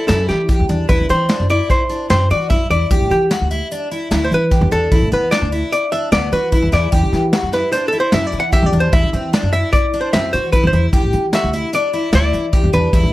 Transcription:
0.08 F#2 E4 A4, snare, closed hi-hat
0.29 E3 G4, snare, closed hi-hat
0.49 G4, kick, closed hi-hat
0.60 E2
0.69 E2 D4, closed hi-hat
0.89 E2 E4 B4, kick, closed hi-hat
1.00 D3
1.09 E3 C4 C5, closed hi-hat
1.29 D4, snare, closed hi-hat
1.40 F#2
1.50 E4 D5, closed hi-hat
1.70 C5, kick, closed hi-hat
1.90 D4, closed hi-hat
2.10 F#2 C4 C5, snare, closed hi-hat
2.31 E3 F#4 D5, closed hi-hat
2.50 F#2 E4 E5, kick, closed hi-hat
2.70 E2 E4 D5, closed hi-hat
2.91 E2 G4, kick, closed hi-hat
3.01 A2
3.10 E3 G4, closed hi-hat
3.31 F#4, snare, closed hi-hat
3.41 D2
3.51 E4, closed hi-hat
3.71 D4, closed hi-hat
3.91 E4, closed hi-hat
4.11 D2 E4, snare, closed hi-hat
4.25 C5
4.31 E3 B4, closed hi-hat
4.51 G4, kick, closed hi-hat
4.61 E2
4.71 E2 D4 A4, closed hi-hat
4.92 E2 E4, kick, closed hi-hat
5.02 A2
5.12 E3 B3 B4, closed hi-hat
5.31 D4 D5, snare, closed hi-hat
5.42 D2
5.52 E4, closed hi-hat
5.72 D5, closed hi-hat
5.92 D4 E5, closed hi-hat
6.12 D2 B3 D5, snare, closed hi-hat
6.32 E3 F#4 B4, closed hi-hat
6.52 E4, kick, closed hi-hat
6.62 E2
6.72 E2 E4 D5, snare, closed hi-hat
6.92 E2 G4, kick, closed hi-hat
7.02 D3
7.12 E3, snare, closed hi-hat
7.33 F#4, snare, closed hi-hat
7.43 F#2
7.52 E4 B4, snare, closed hi-hat
7.72 D4 C5, snare, closed hi-hat
7.88 A4
7.92 E4, closed hi-hat
8.00 C5
8.12 F#2 E4 E5, snare, closed hi-hat
8.27 D5
8.32 E3, closed hi-hat
8.40 F#5
8.52 G4 E5, kick, snare, closed hi-hat
8.63 E2 D5
8.72 E2 D4, closed hi-hat
8.80 C5
8.92 E2 E4 E5, kick, closed hi-hat
9.03 D3
9.13 E3 C4, closed hi-hat
9.33 D4, snare, closed hi-hat
9.43 F#2
9.53 E4 E5, closed hi-hat
9.73 D5, kick, snare, closed hi-hat
9.93 D4, closed hi-hat
10.01 C5
10.13 F#2 C4 E5, snare, closed hi-hat
10.33 E3 F#4 C5, closed hi-hat
10.52 E4 B4, kick, closed hi-hat
10.64 E2 C5
10.73 E2 E4, closed hi-hat
10.93 E2 G4, kick, closed hi-hat
11.03 A2
11.13 E3, closed hi-hat
11.33 F#4 E5, snare, closed hi-hat
11.44 D2
11.53 E4, closed hi-hat
11.73 D4 D5, closed hi-hat
11.93 E4, closed hi-hat
12.13 D2 E4 D5, snare, closed hi-hat
12.33 E3, closed hi-hat
12.53 G4, kick, closed hi-hat
12.64 E2
12.73 E2 D4 B4, closed hi-hat
12.93 E2 E4, kick, closed hi-hat
13.03 A2

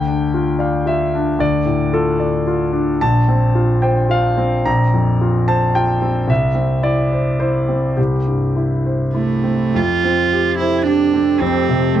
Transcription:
Already playing: D2 G5
0.07 D4
0.34 F4
0.59 D5 F5
0.86 F4 E5
1.15 D4
1.39 D2 D5
1.65 A2
1.93 F4 A4
2.20 D5
2.47 F4
2.73 D4
3.01 A#1 A5
3.28 C4
3.55 F4
3.82 C5 G5
4.09 F4 F5
4.37 C4
4.65 A#1 A#5
4.94 F2
5.21 F4
5.48 C5 A5
5.75 F4 G5
6.02 C4
6.28 C2 E5
6.55 C4
6.83 E4 D5
7.12 C5
7.40 E4 C5
7.69 C4
7.97 C2 G4
8.27 G2
8.56 E4
8.86 C5
9.14 A3 E4
9.44 C4
9.74 F2 C4 F4 G4 A4
10.04 C4
10.33 G4
10.59 E4 C5
10.86 D4 G4
11.14 C4
11.40 F2 C4
11.69 C3
11.94 A3 G4

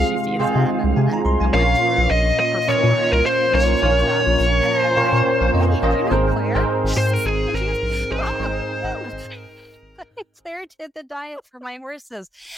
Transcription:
Already playing: C3 G#3 C4 F4 G4 G#4 C5 D#5 F5
0.39 C3 G#3 C4 F4 G#4 C5
0.55 C3
0.83 C2
0.96 C3 G#5
1.12 A#5
1.25 C2 C6
1.40 B1 G#5
1.52 A#1 A#2 A#3 C#4 F4 A#4 C#5 F5
1.97 A#1
2.10 A#1 D#5
2.40 D#5
2.67 A#2 A#3 C#4 F4 A#4 C#5 D#5
2.83 A#2
3.12 C2 A#4
3.26 C5
3.53 B1 A#3 C#4 F4 A#4 C#5
3.81 A#1 A#2 A#3 C#4 F4 A#4 C#5
4.26 A#1
4.39 A#1
4.68 A#5
4.79 C5
4.83 G#5
4.96 A#2 A#3 C#4 F4 A#4 C#5 G5
5.12 A#2
5.40 A#1 F5
5.53 F2 D#5
5.82 A1 A#3 C#4 F4 A#4 D#5
6.10 G#1 G#2 C4 D#4 G#4 A#4 C5
6.54 G#1 C4 D#4 G#4 A#4 C5
6.83 G#1
6.96 G#2 C5
7.13 A#4
7.25 G#1 G#4
7.53 G#1 A#4
7.82 A#1
8.10 A1 C4 D#4 G#4 A#4 C5
8.38 G#1 G#2 C4 D#4 G#4 A#4 D#5
8.83 G#1 C4 D#4 G#4 A#4 D#5
9.12 G#1
9.24 G#2
9.39 A#4
9.82 G#1
10.10 G#2
10.39 G#1 C4 D#4 G#4 A#4 C5
10.55 A1

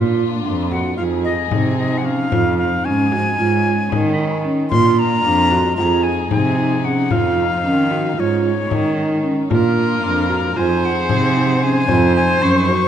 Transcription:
Already playing: A#2 A#3 D4 F4
0.45 F2 D4
0.71 F#4 F#5, frame drum
0.97 F2 F3 D#4 F4 G#4 F5
1.24 D#5, frame drum
1.51 C3 D#4, frame drum
1.78 D#4 D#5
1.98 F#5
2.05 C#4 F5, frame drum
2.32 F2 C4 F4, frame drum
2.58 F5
2.85 G#2 C#4 G#5
3.12 F#4, frame drum
3.39 G#2 G#3 C#4 F4
3.65 frame drum
3.92 D#3 D#4, frame drum
4.18 D#4
4.45 C#4, frame drum
4.70 A#2 A#3 D4 F4 C6, frame drum
4.99 A#5
5.25 F2 D4
5.51 F#4, frame drum
5.77 F2 F3 D#4 F4 G#4 A#5
6.03 G#5, frame drum
6.31 C3 D#4 G#5, frame drum
6.58 D#4
6.84 C#4 F#5, frame drum
7.11 F2 C4 F4 F5, frame drum
7.64 D#3 C#4
7.91 F#4, frame drum
8.18 G#2 G#3 C#4 F4 C#5, frame drum
8.71 D#3 D#4, frame drum
8.97 D#4
9.24 C#4
9.50 A#2 A#3 D4 F4 A#4, frame drum
10.03 F2 D4
10.29 F#4 A#5, frame drum
10.56 F2 F3 D#4 F4 G#4 C5 G#5
10.83 F#5, frame drum
11.09 C3 D#4, frame drum
11.36 D#4
11.62 C#4 G#5, frame drum
11.88 F2 F3 C4 F4 C5, frame drum
12.16 G#5
12.42 F#2 C#4 C#6
12.68 F#4, frame drum

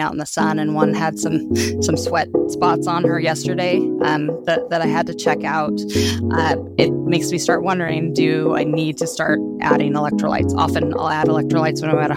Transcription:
0.39 G#3 B3 D#4 G#4
0.82 G#3 B3 D#4 G#4, finger snap, cross-stick
1.23 G#3 B3 D#4 G#4
1.50 F#2 A#3 C#4 F4 G#4
1.78 F#2 A#3 C#4 F4 G#4
1.93 finger snap, cross-stick
2.06 finger snap, cross-stick
2.34 C#3 B3 D#4 F4 G#4, finger snap, cross-stick
2.61 C#3 B3 D#4 F4 G#4
3.04 C#3 B3 D#4 F4 G#4, finger snap, cross-stick
3.45 C#3 B3 D#4 F4 G#4
3.73 B3 C#4 D#4 F#4
4.00 B3 C#4 D#4 F#4, finger snap, cross-stick
4.28 finger snap, cross-stick
4.57 finger snap, cross-stick
4.84 G#3 B3 D#4 G#4
5.26 G#3 B3 D#4 G#4, finger snap, cross-stick
5.67 G#3 B3 D#4 G#4
5.95 F#2 A#3 C#4 F4 G#4
6.23 F#2 A#3 C#4 F4 G#4
6.38 finger snap, cross-stick
6.51 finger snap, cross-stick
6.78 C#3 B3 D#4 F4 G#4, finger snap, cross-stick
7.06 C#3 B3 D#4 F4 G#4
7.48 C#3 B3 D#4 F4 G#4, finger snap, cross-stick
7.89 C#3 B3 D#4 F4 G#4
8.17 B3 C#4 D#4 F#4
8.45 B3 C#4 D#4 F#4, finger snap, cross-stick
8.60 finger snap, cross-stick
8.73 finger snap, cross-stick
9.01 finger snap, cross-stick
9.28 G#3 B3 D#4 G#4
9.70 G#3 B3 D#4 G#4, finger snap, cross-stick
10.12 G#3 B3 D#4 G#4
10.39 F#2 A#3 C#4 F4 G#4
10.67 F#2 A#3 C#4 F4 G#4
10.82 finger snap, cross-stick
10.95 finger snap, cross-stick
11.23 C#3 B3 D#4 F4 G#4, finger snap, cross-stick
11.50 C#3 B3 D#4 F4 G#4
11.93 C#3 B3 D#4 F4 G#4, finger snap, cross-stick

